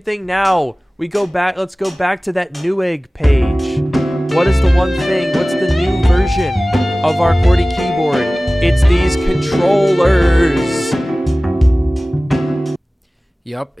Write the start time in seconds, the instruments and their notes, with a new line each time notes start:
0.45 closed hi-hat
1.15 closed hi-hat
1.85 closed hi-hat
2.55 closed hi-hat
3.24 fingered electric bass D2, clean electric guitar D3 F#3 C4 E4, kick, closed hi-hat
3.41 tine electric piano C4 E4 F#4
3.59 closed hi-hat
3.77 fingered electric bass D3
3.93 clean electric guitar D3 F#3 C4 E4, fingered electric bass D3, tine electric piano C4 E4 F#4, snare, closed hi-hat
4.29 lead electric guitar A4, closed hi-hat
4.46 fingered electric bass C2, clean electric guitar F#3 C4 E4
4.64 tine electric piano C4 E4 F#4, lead electric guitar C5, kick, closed hi-hat
4.98 clean electric guitar D3 F#3 C4 E4, lead electric guitar D5, closed hi-hat
5.33 clean electric guitar D3 F#3 C4 E4, snare, closed hi-hat
5.51 tine electric piano C4 E4 F#4
5.68 fingered electric bass D2, lead electric guitar F#5, closed hi-hat
5.86 fingered electric bass A1, tine electric piano C4 E4 F#4
6.03 fingered electric bass G1, clean electric guitar G3 B3 F4 A4, lead electric guitar G5, kick, closed hi-hat
6.38 closed hi-hat
6.55 fingered electric bass G2, lead electric guitar F5
6.73 fingered electric bass G2, clean electric guitar G3 B3 F4 A4, tine electric piano B3 F4 A4, lead electric guitar F5, snare, closed hi-hat
7.08 closed hi-hat
7.25 fingered electric bass F1, clean electric guitar B3 F4 A4
7.43 tine electric piano B3 F4 A4, lead electric guitar F5, kick, closed hi-hat
7.77 clean electric guitar G3 B3 F4 A4, tine electric piano B3 F4 A4, closed hi-hat
8.12 clean electric guitar G3 B3 F4 A4, tine electric piano B3 F4 A4, lead electric guitar D5, snare, closed hi-hat
8.47 fingered electric bass G1, closed hi-hat
8.65 fingered electric bass B1
8.82 fingered electric bass D2, clean electric guitar D3 F#3 C4 E4, lead electric guitar A4, kick, closed hi-hat
9.00 tine electric piano C4 E4 F#4
9.17 closed hi-hat
9.34 fingered electric bass D3
9.52 clean electric guitar D3 F#3 C4 E4, fingered electric bass D3, tine electric piano C4 E4 F#4, snare, closed hi-hat
9.87 closed hi-hat
10.04 fingered electric bass C2, clean electric guitar F#3 C4 E4
10.21 tine electric piano C4 E4 F#4, kick, closed hi-hat
10.56 clean electric guitar D3 F#3 C4 E4, closed hi-hat
10.91 clean electric guitar D3 F#3 C4 E4, snare, closed hi-hat
11.09 tine electric piano C4 E4 F#4
11.26 fingered electric bass D2, closed hi-hat
11.44 fingered electric bass F#2, tine electric piano C4 E4 F#4
11.61 fingered electric bass D2, kick, closed hi-hat
11.96 closed hi-hat
12.13 fingered electric bass D3
12.30 fingered electric bass D3, clean electric guitar D3 F#3 C4 E4, tine electric piano C4 E4 F#4, snare, closed hi-hat
12.66 closed hi-hat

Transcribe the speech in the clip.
thing now. We go back let's go back to that Newegg page. What is the one thing? What's the new version of our QWERTY keyboard? It's these controllers. Yep,